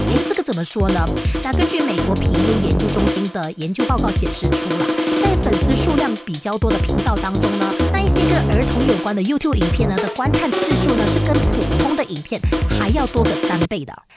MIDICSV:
0, 0, Header, 1, 3, 480
1, 0, Start_track
1, 0, Tempo, 363636
1, 1651, Time_signature, 4, 2, 24, 8
1, 18029, End_track
2, 0, Start_track
2, 0, Title_t, "Detuned saw bass"
2, 0, Program_c, 0, 39
2, 98, Note_on_c, 0, 39, 98
2, 200, Note_off_c, 0, 39, 0
2, 1410, Note_on_c, 0, 32, 86
2, 1524, Note_off_c, 0, 32, 0
2, 2016, Note_on_c, 0, 39, 97
2, 2119, Note_off_c, 0, 39, 0
2, 2611, Note_on_c, 0, 30, 89
2, 2828, Note_off_c, 0, 30, 0
2, 2850, Note_on_c, 0, 30, 80
2, 3437, Note_off_c, 0, 30, 0
2, 3457, Note_on_c, 0, 30, 92
2, 3560, Note_off_c, 0, 30, 0
2, 3571, Note_on_c, 0, 30, 92
2, 3939, Note_on_c, 0, 37, 95
2, 3958, Note_off_c, 0, 30, 0
2, 4040, Note_off_c, 0, 37, 0
2, 5250, Note_on_c, 0, 30, 84
2, 5364, Note_off_c, 0, 30, 0
2, 5856, Note_on_c, 0, 37, 96
2, 5959, Note_off_c, 0, 37, 0
2, 6928, Note_on_c, 0, 35, 100
2, 7169, Note_on_c, 0, 37, 100
2, 7189, Note_off_c, 0, 35, 0
2, 7284, Note_off_c, 0, 37, 0
2, 7411, Note_on_c, 0, 37, 94
2, 7776, Note_on_c, 0, 32, 97
2, 7796, Note_off_c, 0, 37, 0
2, 7879, Note_off_c, 0, 32, 0
2, 9089, Note_on_c, 0, 37, 86
2, 9204, Note_off_c, 0, 37, 0
2, 9696, Note_on_c, 0, 32, 98
2, 9799, Note_off_c, 0, 32, 0
2, 10291, Note_on_c, 0, 40, 85
2, 10508, Note_off_c, 0, 40, 0
2, 10531, Note_on_c, 0, 37, 82
2, 11117, Note_off_c, 0, 37, 0
2, 11135, Note_on_c, 0, 37, 92
2, 11239, Note_off_c, 0, 37, 0
2, 11250, Note_on_c, 0, 37, 99
2, 11613, Note_on_c, 0, 32, 99
2, 11633, Note_off_c, 0, 37, 0
2, 11718, Note_off_c, 0, 32, 0
2, 12928, Note_on_c, 0, 37, 86
2, 13043, Note_off_c, 0, 37, 0
2, 13534, Note_on_c, 0, 32, 101
2, 13638, Note_off_c, 0, 32, 0
2, 14130, Note_on_c, 0, 35, 91
2, 14347, Note_off_c, 0, 35, 0
2, 14370, Note_on_c, 0, 32, 81
2, 14957, Note_off_c, 0, 32, 0
2, 14977, Note_on_c, 0, 32, 96
2, 15079, Note_off_c, 0, 32, 0
2, 15089, Note_on_c, 0, 32, 95
2, 15455, Note_on_c, 0, 39, 96
2, 15475, Note_off_c, 0, 32, 0
2, 15559, Note_off_c, 0, 39, 0
2, 16770, Note_on_c, 0, 32, 90
2, 16884, Note_off_c, 0, 32, 0
2, 17377, Note_on_c, 0, 39, 95
2, 17479, Note_off_c, 0, 39, 0
2, 17971, Note_on_c, 0, 30, 91
2, 18029, Note_off_c, 0, 30, 0
2, 18029, End_track
3, 0, Start_track
3, 0, Title_t, "Drums"
3, 97, Note_on_c, 9, 38, 38
3, 211, Note_off_c, 9, 38, 0
3, 211, Note_on_c, 9, 38, 107
3, 211, Note_on_c, 9, 42, 84
3, 337, Note_off_c, 9, 38, 0
3, 337, Note_on_c, 9, 38, 46
3, 343, Note_off_c, 9, 42, 0
3, 451, Note_on_c, 9, 42, 64
3, 469, Note_off_c, 9, 38, 0
3, 583, Note_off_c, 9, 42, 0
3, 692, Note_on_c, 9, 42, 87
3, 824, Note_off_c, 9, 42, 0
3, 932, Note_on_c, 9, 42, 62
3, 1058, Note_on_c, 9, 36, 85
3, 1064, Note_off_c, 9, 42, 0
3, 1173, Note_on_c, 9, 38, 106
3, 1173, Note_on_c, 9, 42, 83
3, 1190, Note_off_c, 9, 36, 0
3, 1298, Note_on_c, 9, 36, 91
3, 1305, Note_off_c, 9, 38, 0
3, 1305, Note_off_c, 9, 42, 0
3, 1413, Note_on_c, 9, 42, 67
3, 1430, Note_off_c, 9, 36, 0
3, 1538, Note_on_c, 9, 38, 42
3, 1545, Note_off_c, 9, 42, 0
3, 1651, Note_on_c, 9, 36, 101
3, 1653, Note_on_c, 9, 42, 81
3, 1670, Note_off_c, 9, 38, 0
3, 1778, Note_on_c, 9, 38, 55
3, 1783, Note_off_c, 9, 36, 0
3, 1785, Note_off_c, 9, 42, 0
3, 1890, Note_on_c, 9, 42, 64
3, 1910, Note_off_c, 9, 38, 0
3, 2019, Note_off_c, 9, 42, 0
3, 2019, Note_on_c, 9, 42, 41
3, 2130, Note_off_c, 9, 42, 0
3, 2130, Note_on_c, 9, 38, 107
3, 2130, Note_on_c, 9, 42, 85
3, 2257, Note_off_c, 9, 38, 0
3, 2257, Note_on_c, 9, 38, 38
3, 2262, Note_off_c, 9, 42, 0
3, 2370, Note_off_c, 9, 38, 0
3, 2370, Note_on_c, 9, 38, 97
3, 2370, Note_on_c, 9, 42, 75
3, 2497, Note_off_c, 9, 38, 0
3, 2497, Note_on_c, 9, 38, 51
3, 2502, Note_off_c, 9, 42, 0
3, 2612, Note_off_c, 9, 38, 0
3, 2612, Note_on_c, 9, 38, 99
3, 2612, Note_on_c, 9, 42, 75
3, 2744, Note_off_c, 9, 38, 0
3, 2744, Note_off_c, 9, 42, 0
3, 2850, Note_on_c, 9, 42, 63
3, 2976, Note_on_c, 9, 36, 88
3, 2982, Note_off_c, 9, 42, 0
3, 3091, Note_on_c, 9, 38, 85
3, 3091, Note_on_c, 9, 42, 64
3, 3108, Note_off_c, 9, 36, 0
3, 3153, Note_off_c, 9, 38, 0
3, 3153, Note_off_c, 9, 42, 0
3, 3153, Note_on_c, 9, 38, 81
3, 3153, Note_on_c, 9, 42, 63
3, 3216, Note_off_c, 9, 38, 0
3, 3216, Note_off_c, 9, 42, 0
3, 3216, Note_on_c, 9, 38, 86
3, 3216, Note_on_c, 9, 42, 62
3, 3273, Note_off_c, 9, 38, 0
3, 3273, Note_off_c, 9, 42, 0
3, 3273, Note_on_c, 9, 38, 84
3, 3273, Note_on_c, 9, 42, 63
3, 3329, Note_off_c, 9, 38, 0
3, 3329, Note_off_c, 9, 42, 0
3, 3329, Note_on_c, 9, 38, 53
3, 3329, Note_on_c, 9, 42, 66
3, 3461, Note_off_c, 9, 38, 0
3, 3461, Note_off_c, 9, 42, 0
3, 3569, Note_on_c, 9, 42, 82
3, 3570, Note_on_c, 9, 36, 101
3, 3697, Note_on_c, 9, 38, 47
3, 3701, Note_off_c, 9, 42, 0
3, 3702, Note_off_c, 9, 36, 0
3, 3810, Note_off_c, 9, 38, 0
3, 3810, Note_on_c, 9, 38, 34
3, 3810, Note_on_c, 9, 42, 64
3, 3937, Note_off_c, 9, 38, 0
3, 3937, Note_on_c, 9, 38, 39
3, 3942, Note_off_c, 9, 42, 0
3, 4051, Note_off_c, 9, 38, 0
3, 4051, Note_on_c, 9, 38, 107
3, 4051, Note_on_c, 9, 42, 82
3, 4176, Note_off_c, 9, 38, 0
3, 4176, Note_on_c, 9, 38, 46
3, 4183, Note_off_c, 9, 42, 0
3, 4289, Note_on_c, 9, 42, 64
3, 4308, Note_off_c, 9, 38, 0
3, 4421, Note_off_c, 9, 42, 0
3, 4530, Note_on_c, 9, 42, 85
3, 4662, Note_off_c, 9, 42, 0
3, 4769, Note_on_c, 9, 42, 73
3, 4901, Note_off_c, 9, 42, 0
3, 5011, Note_on_c, 9, 38, 103
3, 5011, Note_on_c, 9, 42, 77
3, 5137, Note_on_c, 9, 36, 92
3, 5143, Note_off_c, 9, 38, 0
3, 5143, Note_off_c, 9, 42, 0
3, 5252, Note_on_c, 9, 42, 65
3, 5269, Note_off_c, 9, 36, 0
3, 5378, Note_on_c, 9, 38, 42
3, 5384, Note_off_c, 9, 42, 0
3, 5490, Note_on_c, 9, 36, 103
3, 5490, Note_on_c, 9, 42, 82
3, 5510, Note_off_c, 9, 38, 0
3, 5615, Note_on_c, 9, 38, 55
3, 5622, Note_off_c, 9, 36, 0
3, 5622, Note_off_c, 9, 42, 0
3, 5730, Note_on_c, 9, 42, 65
3, 5747, Note_off_c, 9, 38, 0
3, 5856, Note_off_c, 9, 42, 0
3, 5856, Note_on_c, 9, 42, 41
3, 5970, Note_off_c, 9, 42, 0
3, 5970, Note_on_c, 9, 38, 113
3, 5970, Note_on_c, 9, 42, 83
3, 6096, Note_off_c, 9, 38, 0
3, 6096, Note_on_c, 9, 38, 41
3, 6102, Note_off_c, 9, 42, 0
3, 6211, Note_off_c, 9, 38, 0
3, 6211, Note_on_c, 9, 38, 98
3, 6211, Note_on_c, 9, 42, 74
3, 6337, Note_off_c, 9, 38, 0
3, 6337, Note_off_c, 9, 42, 0
3, 6337, Note_on_c, 9, 38, 97
3, 6337, Note_on_c, 9, 42, 75
3, 6450, Note_off_c, 9, 38, 0
3, 6450, Note_off_c, 9, 42, 0
3, 6450, Note_on_c, 9, 38, 101
3, 6450, Note_on_c, 9, 42, 76
3, 6577, Note_off_c, 9, 38, 0
3, 6577, Note_off_c, 9, 42, 0
3, 6577, Note_on_c, 9, 38, 102
3, 6577, Note_on_c, 9, 42, 75
3, 6692, Note_off_c, 9, 38, 0
3, 6692, Note_off_c, 9, 42, 0
3, 6692, Note_on_c, 9, 38, 83
3, 6692, Note_on_c, 9, 42, 61
3, 6755, Note_off_c, 9, 38, 0
3, 6755, Note_off_c, 9, 42, 0
3, 6755, Note_on_c, 9, 38, 80
3, 6755, Note_on_c, 9, 42, 65
3, 6819, Note_off_c, 9, 38, 0
3, 6819, Note_off_c, 9, 42, 0
3, 6819, Note_on_c, 9, 38, 83
3, 6819, Note_on_c, 9, 42, 64
3, 6874, Note_off_c, 9, 38, 0
3, 6874, Note_off_c, 9, 42, 0
3, 6874, Note_on_c, 9, 38, 87
3, 6874, Note_on_c, 9, 42, 64
3, 6931, Note_off_c, 9, 38, 0
3, 6931, Note_off_c, 9, 42, 0
3, 6931, Note_on_c, 9, 38, 103
3, 6931, Note_on_c, 9, 42, 75
3, 7057, Note_on_c, 9, 36, 79
3, 7063, Note_off_c, 9, 38, 0
3, 7063, Note_off_c, 9, 42, 0
3, 7171, Note_on_c, 9, 42, 57
3, 7189, Note_off_c, 9, 36, 0
3, 7297, Note_off_c, 9, 42, 0
3, 7297, Note_on_c, 9, 38, 101
3, 7297, Note_on_c, 9, 42, 77
3, 7410, Note_on_c, 9, 36, 101
3, 7411, Note_off_c, 9, 42, 0
3, 7411, Note_on_c, 9, 42, 80
3, 7429, Note_off_c, 9, 38, 0
3, 7539, Note_on_c, 9, 38, 46
3, 7542, Note_off_c, 9, 36, 0
3, 7543, Note_off_c, 9, 42, 0
3, 7652, Note_off_c, 9, 38, 0
3, 7652, Note_on_c, 9, 38, 34
3, 7652, Note_on_c, 9, 42, 65
3, 7779, Note_off_c, 9, 38, 0
3, 7779, Note_on_c, 9, 38, 38
3, 7784, Note_off_c, 9, 42, 0
3, 7892, Note_off_c, 9, 38, 0
3, 7892, Note_on_c, 9, 38, 115
3, 7892, Note_on_c, 9, 42, 84
3, 8017, Note_off_c, 9, 38, 0
3, 8017, Note_on_c, 9, 38, 46
3, 8024, Note_off_c, 9, 42, 0
3, 8131, Note_on_c, 9, 42, 67
3, 8149, Note_off_c, 9, 38, 0
3, 8263, Note_off_c, 9, 42, 0
3, 8371, Note_on_c, 9, 42, 87
3, 8503, Note_off_c, 9, 42, 0
3, 8611, Note_on_c, 9, 42, 65
3, 8737, Note_on_c, 9, 36, 90
3, 8743, Note_off_c, 9, 42, 0
3, 8850, Note_on_c, 9, 38, 115
3, 8850, Note_on_c, 9, 42, 84
3, 8869, Note_off_c, 9, 36, 0
3, 8977, Note_on_c, 9, 36, 92
3, 8982, Note_off_c, 9, 38, 0
3, 8982, Note_off_c, 9, 42, 0
3, 9090, Note_on_c, 9, 42, 65
3, 9109, Note_off_c, 9, 36, 0
3, 9216, Note_on_c, 9, 38, 41
3, 9222, Note_off_c, 9, 42, 0
3, 9331, Note_on_c, 9, 36, 103
3, 9331, Note_on_c, 9, 42, 84
3, 9348, Note_off_c, 9, 38, 0
3, 9456, Note_on_c, 9, 38, 56
3, 9463, Note_off_c, 9, 36, 0
3, 9463, Note_off_c, 9, 42, 0
3, 9571, Note_on_c, 9, 42, 64
3, 9588, Note_off_c, 9, 38, 0
3, 9698, Note_off_c, 9, 42, 0
3, 9698, Note_on_c, 9, 42, 42
3, 9811, Note_off_c, 9, 42, 0
3, 9811, Note_on_c, 9, 38, 113
3, 9811, Note_on_c, 9, 42, 87
3, 9937, Note_off_c, 9, 38, 0
3, 9937, Note_on_c, 9, 38, 42
3, 9943, Note_off_c, 9, 42, 0
3, 10050, Note_off_c, 9, 38, 0
3, 10050, Note_on_c, 9, 38, 100
3, 10050, Note_on_c, 9, 42, 77
3, 10177, Note_off_c, 9, 38, 0
3, 10177, Note_on_c, 9, 38, 53
3, 10182, Note_off_c, 9, 42, 0
3, 10289, Note_off_c, 9, 38, 0
3, 10289, Note_on_c, 9, 38, 104
3, 10289, Note_on_c, 9, 42, 77
3, 10421, Note_off_c, 9, 38, 0
3, 10421, Note_off_c, 9, 42, 0
3, 10530, Note_on_c, 9, 42, 66
3, 10657, Note_on_c, 9, 36, 90
3, 10662, Note_off_c, 9, 42, 0
3, 10771, Note_on_c, 9, 38, 88
3, 10771, Note_on_c, 9, 42, 62
3, 10789, Note_off_c, 9, 36, 0
3, 10835, Note_off_c, 9, 38, 0
3, 10835, Note_off_c, 9, 42, 0
3, 10835, Note_on_c, 9, 38, 82
3, 10835, Note_on_c, 9, 42, 64
3, 10898, Note_off_c, 9, 38, 0
3, 10898, Note_off_c, 9, 42, 0
3, 10898, Note_on_c, 9, 38, 86
3, 10898, Note_on_c, 9, 42, 64
3, 10957, Note_off_c, 9, 38, 0
3, 10957, Note_off_c, 9, 42, 0
3, 10957, Note_on_c, 9, 38, 86
3, 10957, Note_on_c, 9, 42, 65
3, 11011, Note_off_c, 9, 38, 0
3, 11011, Note_off_c, 9, 42, 0
3, 11011, Note_on_c, 9, 38, 56
3, 11011, Note_on_c, 9, 42, 69
3, 11143, Note_off_c, 9, 38, 0
3, 11143, Note_off_c, 9, 42, 0
3, 11249, Note_on_c, 9, 42, 81
3, 11250, Note_on_c, 9, 36, 106
3, 11377, Note_on_c, 9, 38, 47
3, 11381, Note_off_c, 9, 42, 0
3, 11382, Note_off_c, 9, 36, 0
3, 11490, Note_off_c, 9, 38, 0
3, 11490, Note_on_c, 9, 38, 36
3, 11490, Note_on_c, 9, 42, 67
3, 11615, Note_off_c, 9, 38, 0
3, 11615, Note_on_c, 9, 38, 39
3, 11622, Note_off_c, 9, 42, 0
3, 11728, Note_off_c, 9, 38, 0
3, 11728, Note_on_c, 9, 38, 112
3, 11728, Note_on_c, 9, 42, 84
3, 11856, Note_off_c, 9, 38, 0
3, 11856, Note_on_c, 9, 38, 46
3, 11860, Note_off_c, 9, 42, 0
3, 11969, Note_on_c, 9, 42, 65
3, 11988, Note_off_c, 9, 38, 0
3, 12101, Note_off_c, 9, 42, 0
3, 12208, Note_on_c, 9, 42, 86
3, 12340, Note_off_c, 9, 42, 0
3, 12447, Note_on_c, 9, 42, 62
3, 12575, Note_on_c, 9, 36, 88
3, 12579, Note_off_c, 9, 42, 0
3, 12687, Note_on_c, 9, 38, 113
3, 12687, Note_on_c, 9, 42, 86
3, 12707, Note_off_c, 9, 36, 0
3, 12814, Note_on_c, 9, 36, 93
3, 12819, Note_off_c, 9, 38, 0
3, 12819, Note_off_c, 9, 42, 0
3, 12946, Note_off_c, 9, 36, 0
3, 13167, Note_on_c, 9, 38, 100
3, 13167, Note_on_c, 9, 42, 77
3, 13294, Note_off_c, 9, 38, 0
3, 13294, Note_on_c, 9, 38, 43
3, 13299, Note_off_c, 9, 42, 0
3, 13408, Note_on_c, 9, 42, 60
3, 13426, Note_off_c, 9, 38, 0
3, 13540, Note_off_c, 9, 42, 0
3, 13647, Note_on_c, 9, 38, 115
3, 13647, Note_on_c, 9, 42, 85
3, 13775, Note_off_c, 9, 38, 0
3, 13775, Note_on_c, 9, 38, 40
3, 13779, Note_off_c, 9, 42, 0
3, 13890, Note_off_c, 9, 38, 0
3, 13890, Note_on_c, 9, 38, 83
3, 13890, Note_on_c, 9, 42, 64
3, 13951, Note_off_c, 9, 38, 0
3, 13951, Note_off_c, 9, 42, 0
3, 13951, Note_on_c, 9, 38, 89
3, 13951, Note_on_c, 9, 42, 65
3, 14016, Note_off_c, 9, 38, 0
3, 14016, Note_off_c, 9, 42, 0
3, 14016, Note_on_c, 9, 38, 100
3, 14016, Note_on_c, 9, 42, 76
3, 14128, Note_off_c, 9, 38, 0
3, 14128, Note_off_c, 9, 42, 0
3, 14128, Note_on_c, 9, 38, 108
3, 14128, Note_on_c, 9, 42, 77
3, 14255, Note_off_c, 9, 38, 0
3, 14255, Note_on_c, 9, 38, 36
3, 14260, Note_off_c, 9, 42, 0
3, 14368, Note_off_c, 9, 38, 0
3, 14368, Note_on_c, 9, 38, 99
3, 14368, Note_on_c, 9, 42, 76
3, 14492, Note_off_c, 9, 38, 0
3, 14492, Note_off_c, 9, 42, 0
3, 14492, Note_on_c, 9, 38, 98
3, 14492, Note_on_c, 9, 42, 77
3, 14606, Note_off_c, 9, 38, 0
3, 14606, Note_off_c, 9, 42, 0
3, 14606, Note_on_c, 9, 38, 103
3, 14606, Note_on_c, 9, 42, 76
3, 14732, Note_off_c, 9, 38, 0
3, 14732, Note_on_c, 9, 38, 36
3, 14738, Note_off_c, 9, 42, 0
3, 14848, Note_on_c, 9, 42, 60
3, 14864, Note_off_c, 9, 38, 0
3, 14974, Note_off_c, 9, 42, 0
3, 14974, Note_on_c, 9, 38, 104
3, 14974, Note_on_c, 9, 42, 76
3, 15088, Note_off_c, 9, 42, 0
3, 15088, Note_on_c, 9, 42, 82
3, 15089, Note_on_c, 9, 36, 106
3, 15106, Note_off_c, 9, 38, 0
3, 15215, Note_on_c, 9, 38, 48
3, 15220, Note_off_c, 9, 42, 0
3, 15221, Note_off_c, 9, 36, 0
3, 15328, Note_off_c, 9, 38, 0
3, 15328, Note_on_c, 9, 38, 36
3, 15328, Note_on_c, 9, 42, 65
3, 15457, Note_off_c, 9, 38, 0
3, 15457, Note_on_c, 9, 38, 39
3, 15460, Note_off_c, 9, 42, 0
3, 15570, Note_off_c, 9, 38, 0
3, 15570, Note_on_c, 9, 38, 108
3, 15570, Note_on_c, 9, 42, 84
3, 15695, Note_off_c, 9, 38, 0
3, 15695, Note_on_c, 9, 38, 48
3, 15702, Note_off_c, 9, 42, 0
3, 15810, Note_on_c, 9, 42, 65
3, 15827, Note_off_c, 9, 38, 0
3, 15942, Note_off_c, 9, 42, 0
3, 16051, Note_on_c, 9, 42, 87
3, 16183, Note_off_c, 9, 42, 0
3, 16291, Note_on_c, 9, 42, 62
3, 16416, Note_on_c, 9, 36, 92
3, 16423, Note_off_c, 9, 42, 0
3, 16532, Note_on_c, 9, 38, 111
3, 16532, Note_on_c, 9, 42, 85
3, 16548, Note_off_c, 9, 36, 0
3, 16656, Note_on_c, 9, 36, 95
3, 16664, Note_off_c, 9, 38, 0
3, 16664, Note_off_c, 9, 42, 0
3, 16771, Note_on_c, 9, 42, 65
3, 16788, Note_off_c, 9, 36, 0
3, 16899, Note_on_c, 9, 38, 42
3, 16903, Note_off_c, 9, 42, 0
3, 17010, Note_on_c, 9, 36, 102
3, 17010, Note_on_c, 9, 42, 84
3, 17031, Note_off_c, 9, 38, 0
3, 17139, Note_on_c, 9, 38, 56
3, 17142, Note_off_c, 9, 36, 0
3, 17142, Note_off_c, 9, 42, 0
3, 17252, Note_on_c, 9, 42, 64
3, 17271, Note_off_c, 9, 38, 0
3, 17379, Note_off_c, 9, 42, 0
3, 17379, Note_on_c, 9, 42, 42
3, 17491, Note_off_c, 9, 42, 0
3, 17491, Note_on_c, 9, 38, 114
3, 17491, Note_on_c, 9, 42, 87
3, 17618, Note_off_c, 9, 38, 0
3, 17618, Note_on_c, 9, 38, 41
3, 17623, Note_off_c, 9, 42, 0
3, 17729, Note_off_c, 9, 38, 0
3, 17729, Note_on_c, 9, 38, 102
3, 17729, Note_on_c, 9, 42, 74
3, 17858, Note_off_c, 9, 38, 0
3, 17858, Note_on_c, 9, 38, 54
3, 17861, Note_off_c, 9, 42, 0
3, 17971, Note_off_c, 9, 38, 0
3, 17971, Note_on_c, 9, 38, 105
3, 17971, Note_on_c, 9, 42, 79
3, 18029, Note_off_c, 9, 38, 0
3, 18029, Note_off_c, 9, 42, 0
3, 18029, End_track
0, 0, End_of_file